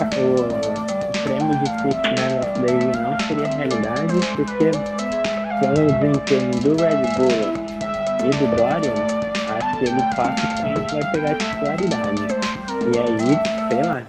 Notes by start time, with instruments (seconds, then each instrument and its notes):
Already playing: sub bass A1
0.12 vibraphone A3, soft synth lead D5, kick, snare, closed hi-hat
0.24 vibraphone G3
0.37 vibraphone C4, closed hi-hat
0.50 sub bass A1, vibraphone A4, kick, closed hi-hat, high tom
0.63 vibraphone A3, closed hi-hat, cabasa
0.76 closed hi-hat
0.89 sub bass G1, vibraphone G3, cross-stick, closed hi-hat, cabasa
1.01 kick, closed hi-hat
1.14 vibraphone A3, snare, closed hi-hat
1.27 vibraphone A3, cross-stick, closed hi-hat
1.40 sub bass A1, soft synth lead G5, closed hi-hat
1.53 vibraphone A3, kick, closed hi-hat
1.65 vibraphone A3, soft synth lead F5, closed hi-hat
1.78 vibraphone G3, closed hi-hat
1.91 vibraphone C4, soft synth lead E5, kick, cross-stick, closed hi-hat
2.04 vibraphone A4, cross-stick, closed hi-hat, high tom, cabasa
2.17 vibraphone A3, snare, closed hi-hat
2.30 closed hi-hat
2.42 vibraphone G3, soft synth lead D5, kick, closed hi-hat
2.55 sub bass A1, closed hi-hat, high tom
2.58 high tom
2.60 high tom
2.63 high tom
2.65 vibraphone A3, soft synth lead E5, closed hi-hat, high tom
2.81 vibraphone A3, cross-stick, closed hi-hat
2.94 soft synth lead F5, kick, closed hi-hat
3.07 vibraphone A3
3.19 vibraphone A3, soft synth lead E5, snare, closed hi-hat
3.32 vibraphone G3, kick, closed hi-hat
3.39 closed hi-hat
3.45 vibraphone C4, cross-stick, closed hi-hat
3.51 closed hi-hat
3.58 vibraphone A4
3.71 vibraphone G#3, soft synth lead D5, closed hi-hat
3.83 kick, closed hi-hat
3.96 vibraphone G#3, cross-stick, closed hi-hat
4.09 soft synth lead C5, cross-stick, closed hi-hat, high tom, cabasa
4.12 closed hi-hat
4.14 closed hi-hat
4.17 closed hi-hat
4.19 snare, closed hi-hat
4.22 vibraphone G#3, closed hi-hat
4.35 vibraphone G#3, kick
4.48 soft synth lead B4, closed hi-hat
4.60 sub bass E1, vibraphone G#3, closed hi-hat, high tom
4.73 vibraphone G#3, soft synth lead D5, kick, closed hi-hat, cabasa
4.86 vibraphone G#3, closed hi-hat
4.99 vibraphone B3, soft synth lead E5, cross-stick, closed hi-hat, cabasa
5.12 vibraphone G#4, closed hi-hat
5.24 vibraphone G#3, kick, snare
5.37 cross-stick
5.44 soft synth lead G#5
5.50 vibraphone G#3, soft synth lead F5
5.63 closed hi-hat
5.76 vibraphone G#3, soft synth lead E5, kick, closed hi-hat
5.89 vibraphone G#3, closed hi-hat
6.01 soft synth lead D5, cross-stick
6.14 vibraphone G#3, kick, cross-stick, closed hi-hat, high tom, cabasa
6.27 vibraphone G#3, snare, closed hi-hat
6.40 vibraphone G#3, closed hi-hat
6.53 vibraphone B3, closed hi-hat
6.57 closed hi-hat
6.61 closed hi-hat
6.65 sub bass E1, vibraphone G#4, kick, closed hi-hat, high tom
6.70 closed hi-hat
6.74 closed hi-hat
6.78 vibraphone G#3, soft synth lead E5, closed hi-hat
6.91 cross-stick, closed hi-hat
7.04 vibraphone G#3, closed hi-hat
7.07 closed hi-hat
7.10 closed hi-hat
7.14 vibraphone G#4, kick, closed hi-hat
7.17 closed hi-hat
7.20 closed hi-hat
7.23 closed hi-hat
7.26 sub bass E1, vibraphone B3, snare, closed hi-hat
7.30 closed hi-hat
7.42 vibraphone E4, closed hi-hat
7.55 vibraphone G#3, kick, cross-stick, closed hi-hat
7.68 vibraphone G#3, closed hi-hat
7.81 sub bass G1, soft synth lead E5, kick, closed hi-hat
7.94 vibraphone G3, closed hi-hat
8.07 vibraphone B3, cross-stick, closed hi-hat
8.19 vibraphone A4, cross-stick, closed hi-hat, high tom, cabasa
8.32 vibraphone A3, soft synth lead D5, kick, snare, closed hi-hat
8.58 vibraphone G3, closed hi-hat
8.71 sub bass G1, vibraphone A3, kick, closed hi-hat, high tom
8.83 vibraphone A3, closed hi-hat, cabasa
8.96 vibraphone A3, closed hi-hat
9.09 sub bass F1, cross-stick, closed hi-hat, cabasa
9.22 vibraphone A3, kick, closed hi-hat
9.35 snare, closed hi-hat
9.48 vibraphone G3, closed hi-hat
9.60 sub bass G1, vibraphone B3, soft synth lead A5, cross-stick, closed hi-hat
9.73 vibraphone A4, kick, closed hi-hat
9.86 vibraphone A3, soft synth lead G5, closed hi-hat
9.99 closed hi-hat
10.12 vibraphone G3, soft synth lead F5, kick, cross-stick, closed hi-hat
10.16 closed hi-hat
10.20 closed hi-hat
10.24 vibraphone A3, cross-stick, closed hi-hat, high tom, cabasa
10.37 vibraphone A3, snare, closed hi-hat
10.50 vibraphone A3, closed hi-hat
10.57 closed hi-hat
10.63 soft synth lead E5, kick
10.76 sub bass G1, vibraphone A3, closed hi-hat, high tom
10.89 soft synth lead F5, closed hi-hat
11.01 vibraphone G3, cross-stick, closed hi-hat
11.14 vibraphone B3, soft synth lead G5, kick, closed hi-hat
11.27 vibraphone A4, closed hi-hat
11.40 vibraphone A3, soft synth lead E5, snare, closed hi-hat
11.53 kick, closed hi-hat
11.65 vibraphone G3, closed hi-hat
11.78 vibraphone A3, cross-stick, closed hi-hat
11.83 closed hi-hat
11.87 closed hi-hat
11.91 vibraphone A3, soft synth lead D5, closed hi-hat
12.04 vibraphone A3, kick, closed hi-hat
12.17 cross-stick, closed hi-hat
12.30 vibraphone A3, soft synth lead C5, cross-stick, closed hi-hat, high tom, cabasa
12.42 snare, closed hi-hat
12.55 vibraphone G3, kick
12.68 vibraphone C4, soft synth lead A#4, closed hi-hat
12.81 sub bass A#1, vibraphone A4, closed hi-hat, high tom
12.94 vibraphone A3, soft synth lead D5, kick, closed hi-hat, cabasa
13.07 closed hi-hat
13.19 vibraphone G3, soft synth lead E5, closed hi-hat, cabasa
13.23 closed hi-hat
13.26 closed hi-hat
13.29 vibraphone A3, closed hi-hat
13.32 closed hi-hat
13.45 vibraphone A3, kick, snare, closed hi-hat
13.58 vibraphone A3, cross-stick, closed hi-hat
13.71 soft synth lead F5, closed hi-hat
13.83 vibraphone A3, closed hi-hat